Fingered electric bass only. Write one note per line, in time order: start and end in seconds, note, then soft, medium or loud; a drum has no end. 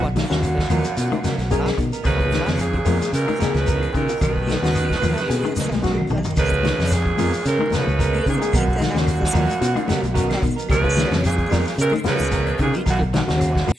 0.00 0.23 B1 loud
0.31 0.62 D#2 medium
0.70 0.82 D#2 medium
0.97 1.09 B2 loud
1.24 muted fingered electric bass stroke soft
1.38 1.70 B1 medium
1.78 1.90 B2 medium
2.05 2.38 C#2 medium
2.46 2.78 F2 medium
2.86 2.98 F2 medium
3.13 3.24 C#3 loud
3.40 muted fingered electric bass stroke soft
3.54 3.86 C#2 medium
3.94 4.06 C#3 medium
4.22 4.55 B1 loud
4.62 4.94 D#2 medium
5.02 5.14 D#2 medium
5.30 5.41 B2 loud
5.57 muted fingered electric bass stroke soft
5.71 6.02 B1 medium
6.10 6.22 B1 medium
6.37 6.70 C#2 loud
6.79 7.11 F2 medium
7.19 7.30 F2 loud
7.46 7.57 C#3 loud
7.73 muted fingered electric bass stroke soft
7.87 8.19 C#2 medium
8.26 8.38 C#3 medium
8.53 8.87 B1 loud
8.95 9.27 D#2 medium
9.34 9.46 D#2 loud
9.61 9.73 B2 loud
9.89 muted fingered electric bass stroke soft
10.03 10.35 B1 medium
10.42 10.54 B2 medium
10.70 11.03 C#2 loud
11.12 11.44 F2 medium
11.51 11.63 F2 medium
11.78 11.90 C#3 loud
12.05 muted fingered electric bass stroke soft
12.20 12.52 C#2 medium
12.59 12.71 C#3 medium
12.87 13.20 B1 loud
13.30 13.61 D#2 medium
13.69 13.72 D#2 medium